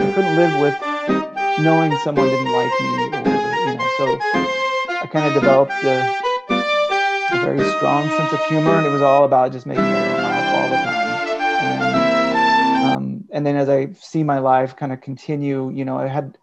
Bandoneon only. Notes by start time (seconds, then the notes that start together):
0.00 G5
0.82 D5
1.09 D#5
1.37 G5
1.91 A#5
2.17 C6
2.46 A#5
2.72 C6
2.98 A#5
3.12 G5
3.26 G#5
3.53 A#5
3.67 G#5
3.79 C6
4.06 A#5
4.20 G#5
4.34 C6
4.88 F5
5.16 D#5
5.42 F5
5.70 G5
6.24 B5
6.50 D6
6.91 G5
7.32 F5
7.59 D#5
9.77 E5
10.18 F5
10.32 G5
10.72 G5
10.86 F5
11.26 E5
11.40 G5
11.81 F5
11.94 E5
12.34 A5
12.74 G5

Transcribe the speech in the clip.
I couldn't live with knowing someone didn't like me or you know so i kind of developed the a very strong sense of humor and it was all about just making everyone laugh all the time. And um, and then as I see my life kind of continue, you know, I had